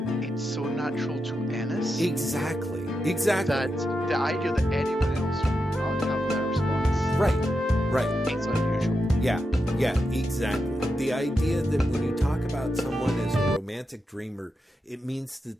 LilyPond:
<<
  \new Staff \with { instrumentName = "Trumpet" } { \time 4/4 \key f \major \tempo 4 = 106 r1 | r2 r8 f'4. | a'4 a'4 c''8 c''4 a'8~ | a'4 c''4 d''8 c''4 r8 |
r1 | r2. r8 d''8 | }
  \new Staff \with { instrumentName = "Clean electric guitar" } { \time 4/4 \key f \major r1 | r1 | r1 | r1 |
r1 | r2 r8. g'16 e'16 d'8. | }
  \new Staff \with { instrumentName = "Tonewheel organ" } { \time 4/4 \key f \major <bes, c' d' f' a'>1 | <g, bes d' f' a'>1 | <c' e' g' a'>1~ | <c' e' g' a'>1 |
<c' d' f' a'>1 | <bes d' f' a'>1 | }
  \new Staff \with { instrumentName = "Nylon-string guitar" } { \time 4/4 \key f \major <bes, d a c' f'>16 <a c' f'>8. <bes, d a c' f'>8 <d a c' f'>8. <a c' f'>16 <d a c' f'>16 <a c' f'>16 <bes, d a c' f'>16 <a c' f'>16 <d a c' f'>16 <a c' f'>16 | <g, d f bes f'>16 <f bes f'>8. <g, d f bes f'>8 <d f bes f'>8. <f bes f'>16 <d f bes f'>8 <g, d f bes f'>16 <f bes f'>16 <d f bes f'>16 <f bes f'>16 | <f a c' e'>16 <a c' e'>8. <f a c' e'>8 <f a c' e'>8. <a c' e'>16 <f a c' e'>8 <f a c' e'>16 <a c' e'>16 <f a c' e'>16 <a c' e'>16 | <f a c' e'>16 <a c' e'>8. <f a c' e'>8 <f a c' e'>8. <a c' e'>16 <f a c' e'>16 <a c' e'>16 <f a c' e'>8 <f a c' e'>16 <a c' e'>16 |
<bes, d a c' f'>16 <a c' f'>8. <bes, d a c' f'>8 <a c' f'>8. <a c' f'>16 <d a c' f'>8 <bes, d a c' f'>16 <a c' f'>16 <d a c' f'>16 <a c' f'>16 | <g, d f bes d'>16 <f bes d'>8. <g, d f bes d'>8 <d f bes d'>8. <f bes d'>16 <d f bes d'>8 <g, d f bes d'>8 <d f bes d'>16 <f bes d'>16 | }
  \new Staff \with { instrumentName = "Picked electric bass" } { \clef bass \time 4/4 \key f \major r1 | r1 | f,,8 r16 f,,8. g,,2 g,,8 | f,,8 f,,4 a,,4. a,,8 a,,8 |
bes,,8 r16 bes,,8. c,2 f,,8 | g,,8 g,,4 bes,,4. bes,,8 g,,8 | }
  \new DrumStaff \with { instrumentName = "Drums" } \drummode { \time 4/4 r4 r4 r4 r4 | r4 r4 r4 r4 | <hh bd>8 hh16 <bd ss>16 <hh ss>8 <hh bd ss>8 hh8 <hh ss>8 <hh ss>8 hh8 | <hh bd>8 hh16 <bd ss>16 <hh ss>8 <hh bd>8 hh8 <hh ss>8 <hh ss>8 hh8 |
<hh bd>8 hh16 <bd ss>16 <hh ss>8 <hh bd ss>8 hh8 <hh ss>8 <hh ss>8 hh8 | <hh bd>8 hh16 <bd ss>16 <hh ss>8 <hh bd>8 hh8 <hh ss>8 sn8 toml16 tomfh16 | }
>>